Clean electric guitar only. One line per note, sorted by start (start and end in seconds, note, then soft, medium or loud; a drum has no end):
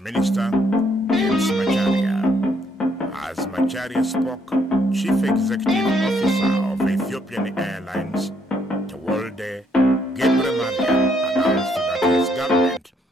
0.15 0.49 C3 medium
0.15 0.49 G3 medium
0.53 0.70 C3 medium
0.53 0.71 G3 medium
0.73 1.06 C3 medium
0.73 1.07 A3 medium
1.10 1.27 C3 medium
1.10 1.28 A3 medium
1.29 1.63 C3 medium
1.29 1.63 G3 medium
1.67 1.85 C3 medium
1.67 1.85 G3 medium
1.86 2.20 C3 medium
1.86 2.20 G3 medium
2.24 2.41 C3 medium
2.24 2.42 G3 medium
2.43 2.77 F2 medium
2.43 2.77 C3 medium
2.80 2.98 F2 medium
2.80 2.98 C3 medium
3.00 3.34 F2 medium
3.00 3.34 D3 medium
3.38 3.56 F2 medium
3.38 3.56 D3 medium
3.58 3.91 F2 medium
3.58 3.92 C3 medium
3.95 4.13 F2 medium
3.95 4.13 C3 medium
4.14 4.48 F2 medium
4.14 4.49 C3 medium
4.52 4.70 F2 medium
4.52 4.70 C3 medium
4.71 5.05 C3 medium
4.71 5.06 G3 medium
5.08 5.26 C3 medium
5.08 5.27 G3 medium
5.28 5.62 C3 medium
5.28 5.62 A3 medium
5.66 5.84 C3 medium
5.66 5.84 A3 medium
5.85 6.19 C3 medium
5.85 6.19 G3 medium
6.23 6.41 C3 medium
6.23 6.41 G3 medium
6.43 6.77 C3 medium
6.43 6.77 G3 medium
6.80 6.98 C3 medium
6.80 6.98 G3 medium
7.00 7.34 G2 medium
7.00 7.34 D3 medium
7.37 7.55 G2 medium
7.37 7.55 D3 medium
7.57 7.91 G2 medium
7.57 7.91 E3 medium
7.95 8.12 G2 medium
7.95 8.12 E3 medium
8.14 8.48 G2 medium
8.14 8.48 D3 medium
8.51 8.69 G2 medium
8.51 8.69 D3 medium
8.70 9.04 G2 medium
8.70 9.05 D3 medium
9.08 9.26 G2 medium
9.08 9.26 D3 medium
9.75 9.91 C3 medium
9.75 9.91 G3 medium
9.75 9.91 C4 medium
9.75 9.90 E4 medium
10.21 10.35 C3 medium
10.21 10.35 G3 medium
10.21 10.35 C4 medium
10.21 10.35 E4 medium
10.79 muted clean electric guitar stroke soft
10.88 11.05 C3 medium
10.88 11.04 G3 medium
10.88 11.04 C4 medium
10.88 11.04 E4 medium
11.36 muted clean electric guitar stroke soft
11.45 11.56 C3 medium
11.45 11.56 G3 medium
11.45 11.55 C4 medium
11.45 11.55 E4 medium
12.02 12.19 F3 medium
12.02 12.18 C4 medium
12.02 12.18 F4 medium
12.02 12.18 A4 medium
12.50 12.63 F3 medium
12.50 12.63 C4 medium
12.50 12.63 F4 medium
12.50 12.63 A4 medium